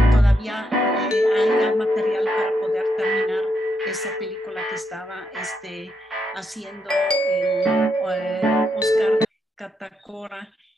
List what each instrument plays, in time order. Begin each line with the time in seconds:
Already playing: fingered electric bass A1, clean electric guitar B3 D4 F#4 B4
0.72 clean electric guitar B3 D4 F#4 B4
0.92 clean electric guitar B3 D4 F#4 B4
1.11 vibraphone A4
1.49 clean electric guitar A3 C#4 F#4 A4
2.26 clean electric guitar A3 C#4 F#4 A4
3.02 clean electric guitar A3 C#4 F#4 A4
3.79 clean electric guitar A3 C#4 F#4 A4
4.00 clean electric guitar A3 C#4 F#4 A4
4.56 clean electric guitar A3 C#4 E4 A4
5.35 clean electric guitar A3 C#4 E4 A4
6.11 clean electric guitar A3 C#4 E4 A4
6.89 clean electric guitar A3 C#4 E4 A4, vibraphone D5
7.11 vibraphone C#5
7.65 clean electric guitar A3 D4 F#4 A4
8.42 clean electric guitar A3 D4 F#4 A4
8.82 vibraphone A4
9.20 clean electric guitar A3 D4 F#4 A4, vibraphone A4